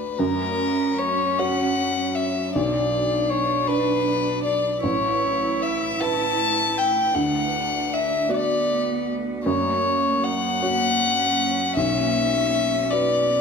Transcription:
0.00 0.15 D2 soft
0.00 0.19 A3 medium
0.00 0.15 F#4 soft
0.00 0.18 F#4 medium
0.00 0.20 B4 medium
0.00 0.15 D5 soft
0.00 0.19 D5 medium
0.17 2.50 F#2 medium
0.17 4.80 F#3 medium
0.17 2.49 C#4 medium
0.17 4.80 F#4 medium
0.17 1.00 A#4 medium
0.17 2.51 C#5 medium
0.98 1.41 C#5 medium
1.39 2.51 F#4 soft
1.39 2.51 C#5 medium
1.39 2.17 F#5 medium
2.16 2.54 E5 medium
2.54 4.80 B1 medium
2.54 4.79 D4 medium
2.54 7.17 B4 medium
2.54 3.31 D5 medium
3.30 3.69 C#5 medium
3.67 4.80 D4 medium
3.67 4.43 B4 medium
3.67 4.80 B4 medium
4.44 4.82 D5 medium
4.83 7.12 A1 medium
4.83 9.46 A3 medium
4.83 7.12 E4 medium
4.83 7.17 E4 medium
4.83 5.64 C#5 medium
5.62 6.02 E5 medium
6.01 7.12 E4 soft
6.01 7.12 B4 medium
6.01 6.79 A5 loud
6.78 7.17 G5 medium
7.15 9.40 D2 medium
7.15 8.31 D4 medium
7.15 11.74 F#4 medium
7.15 9.46 D5 medium
7.15 7.95 F#5 medium
7.94 8.32 E5 medium
8.29 9.45 B3 medium
8.29 9.41 F#4 medium
8.29 9.41 D5 medium
8.29 9.07 D5 medium
9.43 11.73 F#2 medium
9.43 10.64 A#3 medium
9.43 11.77 A#3 medium
9.43 10.25 C#5 medium
9.43 11.76 C#5 medium
10.23 11.76 F#5 loud
10.62 13.40 C#4 medium
10.62 11.72 F#4 medium
10.62 11.72 C#5 medium
11.75 13.40 B1 medium
11.75 13.40 B3 medium
11.75 13.40 F#4 medium
11.75 13.40 B4 medium
11.75 12.92 E5 loud
12.91 13.40 F#4 soft
12.91 13.40 B4 medium
12.91 13.40 D5 medium

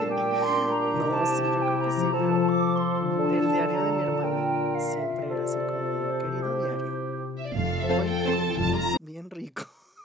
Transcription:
0.00 1.04 A#2 soft
0.00 1.11 A#2 medium
0.00 2.09 G3 soft
0.00 1.06 A#3 soft
0.00 1.08 D4 soft
0.04 1.05 G4 soft
0.09 1.13 D4 medium
0.09 2.11 G4 soft
0.09 0.43 G5 medium
0.43 0.70 C6 medium
0.70 1.12 A#5 medium
0.93 2.07 C3 soft
0.97 2.00 C4 soft
1.02 2.11 E4 soft
1.06 2.16 C3 medium
1.06 2.13 G4 soft
1.06 1.61 A5 medium
1.11 2.13 E4 soft
1.62 1.80 G5 medium
1.80 2.14 A#5 medium
1.96 5.23 F3 soft
2.01 3.14 C4 soft
2.05 3.09 F4 soft
2.10 4.19 F4 soft
2.10 3.13 A4 soft
2.10 4.19 A4 soft
2.10 2.49 A5 medium
2.14 3.18 F3 medium
2.49 2.76 D6 medium
2.76 3.00 C6 medium
3.01 4.16 D3 soft
3.06 4.09 D4 soft
3.10 4.14 F4 soft
3.15 4.23 A4 soft
3.19 4.26 D3 medium
3.19 3.72 A5 medium
3.73 3.91 A#5 medium
3.91 4.24 A5 medium
4.06 5.23 A#2 soft
4.11 5.26 D4 soft
4.15 5.21 F4 soft
4.20 5.30 A#4 soft
4.24 5.02 A#2 soft
4.24 6.10 F4 soft
4.24 5.00 A#4 soft
4.24 4.77 G5 medium
4.76 4.95 F5 medium
4.94 5.21 E5 soft
5.13 6.24 C3 soft
5.17 6.28 C4 soft
5.22 6.40 F4 soft
5.22 5.29 D5 soft
5.26 7.34 C3 soft
5.26 6.42 A4 soft
5.26 6.44 A4 soft
5.26 6.05 D5 medium
6.08 7.19 C5 soft
6.25 7.48 C3 soft
6.29 7.71 C4 soft
6.33 7.52 E4 soft
6.38 7.54 G4 soft
6.42 7.33 E4 soft
6.42 7.38 G4 soft
7.36 7.45 E5 soft
7.47 7.55 D5 soft
7.54 7.83 F1 medium
7.54 8.59 F2 soft
7.54 8.56 A4 medium
7.54 7.80 F5 medium
7.72 8.76 C4 soft
7.82 7.90 E5 medium
7.89 7.97 C4 soft
7.89 7.97 A4 soft
7.89 8.43 A4 soft
7.89 7.98 C5 soft
7.89 7.96 F5 medium
8.07 8.97 F5 soft
8.07 8.25 G5 medium
8.25 8.34 C4 soft
8.25 8.35 A4 soft
8.25 8.97 C5 soft
8.25 8.35 C5 soft
8.25 8.52 A5 medium
8.44 8.94 A4 soft
8.53 8.60 G5 medium
8.59 8.87 F1 medium
8.59 8.97 F2 soft
8.59 8.94 F4 soft
8.59 8.76 A5 medium
8.76 8.97 C4 soft
8.76 8.97 A#5 medium
8.94 8.97 D4 soft

